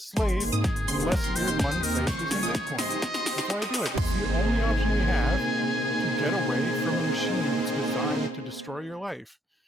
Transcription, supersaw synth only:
0.17 0.49 A#3 medium
0.17 0.49 C4 medium
0.17 0.49 D#4 medium
0.17 0.49 G#4 medium
0.17 0.49 C5 loud
0.52 0.77 A#3 medium
0.52 0.77 C4 medium
0.52 0.77 D#4 medium
0.52 0.77 G#4 medium
0.52 0.77 D#5 medium
0.88 1.21 A#3 medium
0.88 1.21 C4 medium
0.88 1.21 D#4 medium
0.88 1.21 G4 medium
0.88 1.21 C5 loud
1.24 1.45 A#3 medium
1.24 1.45 C4 medium
1.24 1.45 D#4 medium
1.24 1.45 G4 medium
1.24 1.45 C5 loud
1.48 1.69 A#3 medium
1.48 1.69 C4 medium
1.48 1.69 D#4 medium
1.48 1.69 G4 medium
1.48 1.69 C5 medium
1.71 2.04 A#3 medium
1.71 2.04 C4 medium
1.71 2.04 D#4 medium
1.71 2.04 G4 medium
1.71 2.04 D#5 medium
2.07 2.40 C#4 medium
2.07 2.40 C#5 loud
2.43 2.67 A#3 medium
2.43 2.67 C#4 medium
2.43 2.67 F4 medium
2.43 2.67 G#4 medium
2.43 2.67 D#5 medium
2.79 3.11 D#4 medium
2.79 3.11 G4 medium
2.79 3.11 C5 loud
3.14 3.35 D#4 medium
3.14 3.35 G4 medium
3.14 3.35 C5 loud
3.38 3.59 D#4 medium
3.38 3.59 G4 medium
3.38 3.59 C5 loud
3.62 3.95 D#4 medium
3.62 3.95 G4 medium
3.62 3.95 D#5 medium
3.98 8.26 A#3 medium
3.98 8.26 C4 medium
3.98 8.26 D#4 medium
3.98 8.26 G#4 medium
3.98 8.26 C5 medium

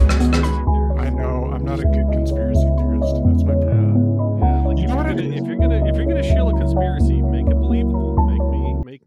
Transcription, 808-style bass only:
0.00 0.64 C#2 loud
0.67 1.80 C#2 loud
1.84 2.52 C#2 loud
2.55 3.22 C#2 loud
3.25 3.70 E2 loud
3.72 4.39 G#2 loud
4.42 5.10 C#2 loud
5.59 6.27 C#2 loud
6.30 6.97 C#2 loud
7.00 7.45 C#2 loud
7.47 8.14 C#2 loud
8.17 8.83 C#2 loud

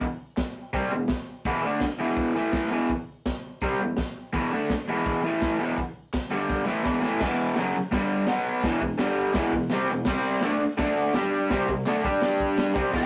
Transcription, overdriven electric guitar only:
0.73 0.91 C3 medium
0.73 0.92 G3 medium
0.73 0.92 C4 loud
0.92 1.06 E2 medium
0.92 1.07 B2 medium
1.46 1.63 E2 medium
1.46 1.64 B2 loud
1.46 1.64 E3 loud
1.64 1.81 D3 medium
1.64 1.82 A3 medium
1.64 1.83 D4 medium
1.82 muted overdriven electric guitar stroke medium
1.99 2.35 E2 medium
1.99 2.34 B2 loud
1.99 2.35 E3 medium
2.35 2.70 A2 medium
2.35 2.71 E3 medium
2.35 2.72 A3 loud
2.70 2.89 E2 loud
2.70 2.89 B2 medium
2.70 2.90 E3 loud
3.63 3.80 C3 loud
3.63 3.80 G3 medium
3.63 3.81 C4 loud
3.81 3.95 E2 medium
3.81 3.95 B2 medium
4.33 4.51 E2 loud
4.33 4.52 B2 loud
4.33 4.52 E3 loud
4.52 4.70 D3 medium
4.52 4.71 A3 medium
4.52 4.71 D4 loud
4.70 muted overdriven electric guitar stroke medium
4.89 5.24 E2 loud
4.89 5.23 B2 loud
4.89 5.23 E3 loud
5.24 5.59 A2 loud
5.24 5.59 E3 medium
5.24 5.60 A3 loud
5.59 5.77 E2 medium
5.59 5.78 B2 loud
5.59 5.78 E3 medium
6.31 6.67 G2 medium
6.31 6.65 D3 medium
6.31 6.66 G3 loud
6.65 6.84 A2 medium
6.65 6.84 E3 medium
6.65 6.85 A3 medium
6.83 7.02 E2 medium
6.83 7.01 B2 loud
6.83 7.01 E3 medium
7.01 7.20 A2 medium
7.01 7.21 E3 medium
7.01 7.21 A3 medium
7.21 7.56 E2 loud
7.21 7.57 B2 loud
7.21 7.58 E3 loud
7.56 7.74 F#2 loud
7.56 7.75 C#3 loud
7.56 7.75 F#3 loud
7.76 muted overdriven electric guitar stroke medium
7.91 8.28 G2 medium
7.91 8.27 D3 medium
7.91 8.28 G3 loud
8.27 8.63 B2 medium
8.27 8.64 F#3 medium
8.27 8.64 B3 loud
8.63 8.80 E2 medium
8.63 8.80 B2 loud
8.63 8.82 E3 loud
8.81 8.96 E2 medium
8.81 8.96 B2 medium
8.98 9.34 G2 loud
8.98 9.35 D3 loud
8.98 9.35 G3 loud
9.34 9.53 E2 loud
9.34 9.53 B2 loud
9.34 9.53 E3 loud
9.54 9.68 E2 medium
9.54 9.68 B2 medium
9.72 9.89 C3 medium
9.72 9.89 G3 loud
9.72 9.90 C4 medium
9.90 10.04 E2 medium
9.90 10.04 B2 medium
10.07 10.42 C3 loud
10.07 10.43 G3 loud
10.07 10.43 C4 loud
10.43 10.60 D3 medium
10.43 10.61 A3 loud
10.43 10.62 D4 loud
10.61 muted overdriven electric guitar stroke medium
10.78 11.13 D3 medium
10.78 11.14 A3 medium
10.78 11.14 D4 loud
11.15 11.50 G3 medium
11.15 11.50 D4 loud
11.15 11.50 G4 loud
11.50 11.67 C3 medium
11.50 11.67 G3 loud
11.50 11.68 C4 loud
11.69 11.83 C3 medium
11.69 11.83 G3 medium
11.87 12.04 D3 medium
11.87 12.03 A3 medium
11.87 12.04 D4 loud
12.04 12.75 G3 medium
12.04 12.75 D4 loud
12.04 12.76 G4 loud
12.74 12.92 C3 loud
12.74 12.93 G3 loud
12.74 12.93 C4 loud
12.93 13.06 E2 loud
12.93 13.06 B2 loud
12.93 13.06 E3 loud

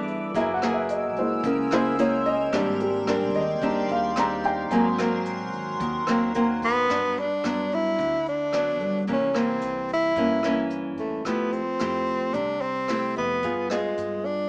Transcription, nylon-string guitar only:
0.00 0.33 G2 medium
0.00 0.33 E3 medium
0.00 0.33 B3 medium
0.00 0.33 D4 medium
0.35 1.42 F#3 medium
0.35 0.51 A#3 medium
0.35 0.51 E4 medium
0.35 0.52 G#4 medium
0.63 1.68 A#3 medium
0.63 1.67 E4 medium
0.63 1.68 G#4 medium
1.45 2.51 C#3 medium
1.72 1.95 A#3 medium
1.72 1.95 E4 medium
1.72 1.95 G#4 medium
1.99 2.34 A#3 medium
1.99 2.34 E4 medium
1.99 2.34 G#4 medium
2.52 3.59 G#2 medium
2.52 3.03 G3 medium
2.52 3.03 C4 medium
2.52 3.03 D4 medium
3.07 3.43 G3 medium
3.07 3.43 C4 medium
3.07 3.43 D4 medium
3.62 4.69 D#3 medium
3.62 4.13 G3 medium
3.62 4.13 C4 medium
3.62 4.13 D4 medium
4.17 4.69 G3 medium
4.17 4.69 C4 medium
4.17 4.70 D4 medium
4.71 5.78 G#2 medium
4.71 4.87 F#3 medium
4.71 4.88 A#3 medium
4.71 4.88 C4 medium
4.99 6.03 F#3 medium
4.99 6.03 A#3 medium
4.99 6.03 C4 medium
5.81 6.87 D#3 medium
6.09 6.31 F#3 medium
6.09 6.31 A#3 medium
6.09 6.32 C4 medium
6.35 6.85 F#3 medium
6.35 6.85 A#3 medium
6.35 6.86 C4 medium
6.89 7.96 G2 medium
6.89 7.25 F#3 soft
6.89 7.25 B3 medium
6.89 7.25 D4 medium
7.45 8.18 F#3 soft
7.45 8.17 B3 soft
7.45 8.18 D4 soft
7.98 9.05 D3 soft
8.53 9.05 F#3 soft
8.53 9.06 B3 medium
8.53 9.06 D4 medium
9.08 10.14 C3 medium
9.08 9.30 E3 medium
9.08 9.31 A#3 medium
9.08 9.31 C#4 medium
9.34 10.12 E3 soft
9.34 10.12 A#3 soft
10.17 11.23 G2 soft
10.17 10.40 E3 soft
10.17 10.40 A#3 medium
10.17 10.40 C#4 medium
10.45 11.22 E3 medium
10.45 11.22 A#3 medium
10.45 11.22 C#4 medium
11.27 12.32 F3 medium
11.27 11.61 A3 medium
11.27 11.61 E4 soft
11.27 11.61 G4 soft
11.80 12.53 A3 medium
11.80 12.54 E4 soft
11.80 12.54 G4 medium
12.34 13.40 C3 soft
12.89 13.41 A3 medium
12.89 13.42 E4 soft
12.89 13.42 G4 medium
13.43 13.66 B3 soft
13.43 13.67 F4 soft
13.43 13.67 G#4 medium
13.71 14.48 B3 medium
13.71 14.48 F4 medium
13.71 14.49 G#4 medium

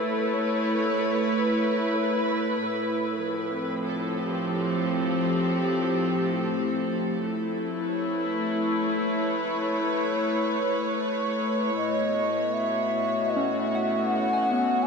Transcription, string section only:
0.00 2.60 A3 medium
0.00 4.14 E4 medium
0.00 3.81 B4 medium
0.00 2.60 C#5 medium
2.62 7.20 A2 medium
3.14 7.19 F3 medium
3.51 7.20 C4 medium
3.86 8.63 A4 medium
4.24 7.20 G4 medium
7.21 11.79 A3 medium
7.35 11.79 E4 medium
7.76 13.62 B4 medium
7.84 14.87 C#5 medium
11.78 14.87 A2 medium
11.98 14.87 B3 medium
11.98 14.87 F#4 medium
12.73 14.87 F#5 medium

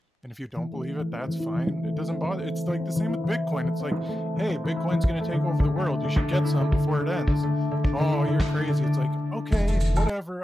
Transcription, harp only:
0.56 0.98 E3 medium
0.71 1.83 A3 medium
0.99 1.26 E3 medium
1.11 2.11 C4 medium
1.27 1.54 E3 medium
1.39 3.08 E4 medium
1.55 1.94 E3 medium
1.83 2.39 A3 medium
1.96 2.22 E3 medium
2.11 2.79 C4 medium
2.24 2.66 E3 medium
2.40 3.51 A3 medium
2.67 2.94 E3 medium
2.80 3.80 C4 medium
2.96 3.22 E3 medium
3.08 4.76 E4 medium
3.24 3.63 E3 medium
3.52 4.08 A3 medium
3.64 3.91 E3 medium
3.80 4.48 C4 medium
3.92 4.35 E3 medium
4.08 5.20 A3 medium
4.36 4.63 E3 medium
4.48 7.48 C4 medium
4.64 4.91 E3 medium
4.76 6.44 E4 medium
4.92 5.09 E3 medium
5.20 5.75 A3 medium
5.32 5.59 D3 medium
5.48 6.16 D4 medium
5.60 6.03 D3 medium
5.76 6.87 A3 medium
6.04 6.31 D3 medium
6.16 7.15 D4 medium
6.32 6.59 D3 medium
6.44 8.11 E4 medium
6.60 6.99 D3 medium
6.88 7.43 A3 medium
7.00 7.27 D3 medium
7.16 7.83 D4 medium
7.28 7.70 D3 medium
7.43 8.55 A3 medium
7.71 7.98 D3 medium
7.84 8.83 D4 medium
8.00 8.26 D3 medium
8.12 10.10 E4 medium
8.28 8.67 D3 medium
8.56 9.68 A3 medium
8.68 9.57 D3 medium
8.83 10.10 D4 medium
9.52 9.95 E3 medium
9.68 10.10 A3 medium
9.96 10.10 E3 medium

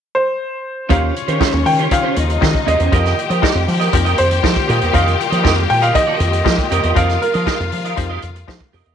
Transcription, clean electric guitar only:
0.89 1.13 C#4 medium
0.89 1.13 G4 medium
0.89 1.14 C5 medium
1.15 muted clean electric guitar stroke soft
1.28 1.39 C#4 medium
1.28 1.40 G4 medium
1.28 1.41 C5 medium
1.40 1.58 C#4 medium
1.40 1.53 G4 medium
1.40 1.51 C5 medium
1.52 muted clean electric guitar stroke soft
1.65 muted clean electric guitar stroke soft
1.78 1.90 C#4 medium
1.78 1.91 G4 medium
1.78 1.92 C5 medium
1.91 muted clean electric guitar stroke soft
2.03 2.15 C#4 medium
2.03 2.16 G4 medium
2.03 2.16 C5 medium
2.16 muted clean electric guitar stroke soft
2.29 muted clean electric guitar stroke soft
2.41 muted clean electric guitar stroke soft
2.54 muted clean electric guitar stroke soft
2.66 2.80 C#4 medium
2.66 2.79 G4 medium
2.66 2.78 C5 medium
2.79 2.95 C#4 medium
2.79 2.91 G4 medium
2.79 2.93 C5 medium
2.92 3.16 G4 medium
2.92 3.16 A#4 medium
2.92 3.17 D#5 medium
3.17 muted clean electric guitar stroke soft
3.30 3.41 G4 medium
3.30 3.42 A#4 medium
3.30 3.43 D#5 medium
3.42 3.62 G4 medium
3.42 3.55 A#4 medium
3.42 3.54 D#5 medium
3.55 muted clean electric guitar stroke soft
3.67 muted clean electric guitar stroke soft
3.80 3.91 G4 soft
3.80 3.92 A#4 medium
3.80 3.93 D#5 medium
3.93 muted clean electric guitar stroke soft
4.05 4.17 G4 medium
4.05 4.17 A#4 medium
4.05 4.18 D#5 medium
4.18 muted clean electric guitar stroke soft
4.30 muted clean electric guitar stroke soft
4.43 muted clean electric guitar stroke soft
4.55 muted clean electric guitar stroke soft
4.68 4.81 G4 medium
4.68 4.80 A#4 medium
4.68 4.79 D#5 medium
4.80 4.92 G4 medium
4.80 4.93 A#4 medium
4.80 4.94 D#5 medium
4.93 5.17 G4 medium
4.93 5.18 A#4 medium
4.93 5.18 D#5 loud
5.19 muted clean electric guitar stroke soft
5.31 5.43 G4 medium
5.31 5.44 A#4 medium
5.31 5.45 D#5 medium
5.44 5.63 G4 medium
5.44 5.57 A#4 medium
5.44 5.56 D#5 medium
5.57 muted clean electric guitar stroke soft
5.69 muted clean electric guitar stroke soft
5.82 5.93 G4 medium
5.82 5.94 A#4 medium
5.82 5.95 D#5 medium
5.95 muted clean electric guitar stroke soft
6.07 6.19 G4 medium
6.07 6.19 A#4 medium
6.07 6.20 D#5 medium
6.20 muted clean electric guitar stroke soft
6.33 muted clean electric guitar stroke soft
6.45 muted clean electric guitar stroke soft
6.58 muted clean electric guitar stroke soft
6.71 6.84 G4 medium
6.71 6.83 A#4 medium
6.71 6.82 D#5 medium
6.83 6.95 G4 soft
6.83 6.95 A#4 medium
6.83 6.96 D#5 medium
6.96 7.19 G4 medium
6.96 7.20 A#4 loud
6.96 7.20 D#5 loud
7.21 muted clean electric guitar stroke soft
7.34 7.45 G4 soft
7.34 7.47 A#4 medium
7.34 7.47 D#5 medium
7.47 7.65 G4 medium
7.47 7.59 A#4 medium
7.47 7.58 D#5 medium
7.59 muted clean electric guitar stroke soft
7.72 muted clean electric guitar stroke soft
7.85 7.96 G4 soft
7.85 7.97 A#4 medium
7.85 7.97 D#5 medium
7.97 muted clean electric guitar stroke soft
8.09 8.21 G4 medium
8.09 8.22 A#4 medium
8.09 8.23 D#5 medium
8.23 muted clean electric guitar stroke medium
8.35 muted clean electric guitar stroke soft
8.48 muted clean electric guitar stroke soft
8.60 muted clean electric guitar stroke soft
8.73 8.86 G4 medium
8.73 8.85 A#4 medium
8.73 8.84 D#5 medium
8.85 8.95 G4 medium
8.85 8.95 A#4 medium
8.85 8.95 D#5 medium

